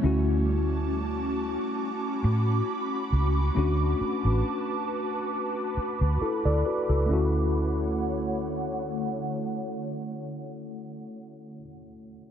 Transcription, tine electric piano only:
0.02 A3 C#4 E4 F#4
3.55 A3 C#4 D4 F#4
6.21 E4 A4
6.45 A4 D5
6.66 F#4 B4
6.89 E4 A4
7.06 A3 C#4
7.11 E4 F#4

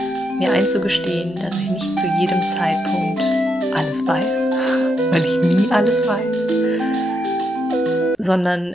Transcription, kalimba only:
1.51 G3
1.97 D4
2.26 C5
2.41 B4
2.56 G4
2.71 E5
2.86 D4
3.01 G4
3.31 C4
3.76 G4
4.07 F#5
4.22 E5
4.36 C5
4.52 A5
4.67 G4
4.82 C4
5.12 E3
5.57 B3
5.88 A4
6.03 A3
6.19 A4
6.49 E4
6.64 A4
6.95 C4
7.40 G4
7.70 F#5
7.86 E3
8.01 E4

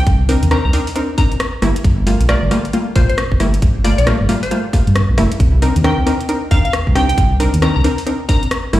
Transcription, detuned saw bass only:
0.07 C2
0.43 D#2
0.65 C2
1.62 G1
1.84 G1
2.21 A#1
2.43 G1
2.96 A#1
3.32 G1
3.62 G1
3.98 A#1
4.21 G1
4.87 G2
5.09 A#1
5.18 F1
5.40 C2
5.76 D#2
5.98 C2
6.51 D#2
6.87 C2
7.18 C2
7.54 D#2
7.76 C2
8.73 G1

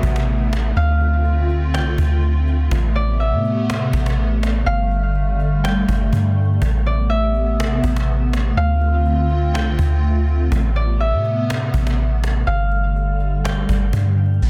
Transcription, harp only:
Already playing: D5 E5
0.77 F5
1.74 G5
2.96 D5
3.20 E5
4.66 F5
5.64 G5
6.86 D5
7.10 E5
8.57 F5
9.54 G5
10.76 D5
11.00 E5
12.47 F5
13.44 G5

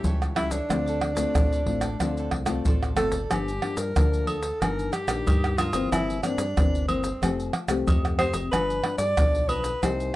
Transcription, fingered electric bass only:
0.04 C#2
0.69 D2
1.35 A1
1.66 A1
2.00 D2
2.31 C2
2.66 A1
2.97 G1
3.31 G1
3.77 G2
3.96 D2
4.61 G1
5.08 A#1
5.27 G2
5.73 G1
5.92 G1
6.38 G2
6.56 G1
7.22 F1
7.68 C2
7.87 F2
8.33 F1
8.53 G1
8.98 G2
9.18 B1
9.83 C2

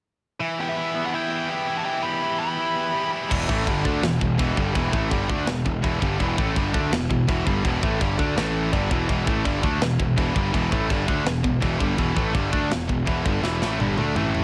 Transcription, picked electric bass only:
3.31 E1
3.49 A1
3.67 G1
3.85 D2
4.02 E1
4.21 E1
4.39 E1
4.57 G1
4.75 E1
4.93 A1
5.11 G1
5.30 D2
5.47 E1
5.66 E1
5.84 E1
6.02 G1
6.20 E1
6.38 A1
6.56 G1
6.74 D2
6.92 E1
7.10 E1
7.28 E1
7.46 G1
7.65 E1
7.83 A1
8.01 G1
8.19 D2
8.36 A1
8.73 G1
8.91 E1
9.09 E1
9.27 A1
9.45 G1
9.63 D2
9.81 E1
10.00 E1
10.17 E1
10.35 G1
10.54 E1
10.72 A1
10.90 G1
11.08 D2
11.25 E1
11.44 E1
11.62 E1
11.81 G1
11.98 E1
12.16 A1
12.35 G1
12.53 D2
12.70 E1
12.89 E1
13.07 E1
13.25 G1
13.43 E1
13.61 A1
13.79 G1
13.97 D2
14.15 A1

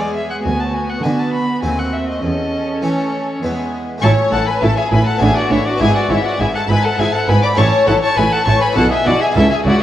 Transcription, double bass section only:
4.02 A1
4.32 A1
4.62 A1
4.92 A1
5.21 A1
5.51 A1
5.80 G#1
6.10 G#1
6.40 G#1
6.69 G#1
6.99 G#1
7.28 G#1
7.58 A1
7.88 A1
8.17 A1
8.47 A1
8.76 B1
9.06 B1
9.36 C#2
9.66 C#2

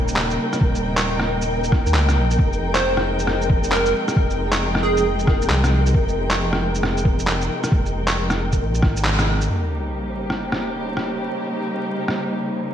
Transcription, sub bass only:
Already playing: D#1
0.61 D#1
1.86 D#2
1.95 C#2
2.16 A#1
2.39 F1
4.16 F1
5.49 C2
5.94 F1
7.72 F1
8.61 A#1
8.83 G#1

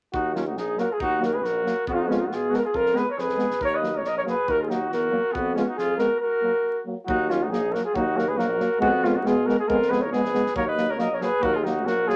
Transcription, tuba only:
0.13 D#2
0.57 A#1
1.02 D#2
1.44 A#1
1.87 F2
2.31 B2
2.74 F2
3.17 F2
3.61 D#2
4.05 A#1
4.48 D#2
4.92 E2
5.36 F2
5.79 F2
7.09 D#2
7.52 A#1
7.95 D#2
8.39 A#1
8.82 F2
9.26 B2
9.70 F2
10.13 A#1
10.56 D#2
10.99 A#1
11.43 D#2
11.87 A#1

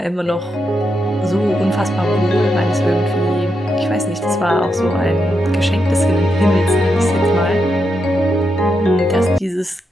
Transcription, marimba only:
0.26 C5
0.54 D#5
0.81 F#5
1.49 D#5
2.04 C5
2.31 G#4
2.44 C5
2.72 D#5
2.99 F#5
3.68 D#5
4.23 C5
4.50 G#4
4.63 A#4
4.91 C#5
5.18 D#5
5.85 C#5
6.41 A#4
6.68 G#4
6.81 A#4
7.09 C#5
7.36 D#5
8.04 C#5
8.58 A#4
8.86 G#4
8.99 C5
9.27 D#5

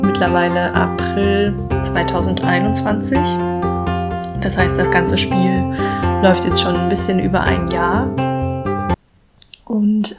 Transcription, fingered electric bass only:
0.03 G2
0.27 F2
0.75 F2
0.99 F2
1.47 C2
1.71 C2
2.18 G2
2.43 C3
2.90 G2
3.15 F2
3.63 F2
3.87 F2
4.35 C2
4.59 C2
5.07 G2
5.30 C3
5.78 G2
6.02 F2
6.50 F2
6.74 F2
7.22 C2
7.45 C2
7.94 G2
8.17 C3
8.65 G2
8.89 F2

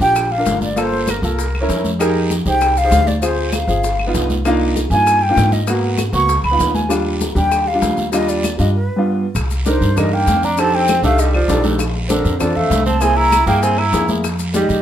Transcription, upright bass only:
0.00 A#1
0.46 G1
1.22 C2
1.69 F2
2.46 C2
2.91 D2
3.67 G1
4.14 C2
4.90 G2
5.36 G#2
6.13 C#2
6.43 C#2
6.59 D#2
7.35 D#2
7.82 D#2
8.59 G2
9.35 C2
9.81 G2
10.27 F2
11.02 C2
11.48 A#1
12.24 F2
12.70 C2
13.46 G2
13.93 F2
14.69 F2

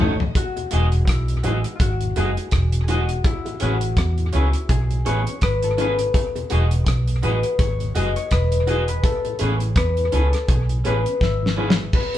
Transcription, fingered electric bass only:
Already playing: G#1
0.73 E1
1.08 B1
1.45 A1
1.81 G#1
2.18 F#1
2.53 E1
3.62 A1
3.98 E2
4.35 C#2
4.70 B1
5.08 A1
5.43 G#1
6.52 E1
6.87 B1
7.24 A1
7.60 G#1
7.96 F#1
8.32 E1
9.41 A1
9.77 E2
10.14 C#2
10.49 B1
10.87 A1
11.22 G#1

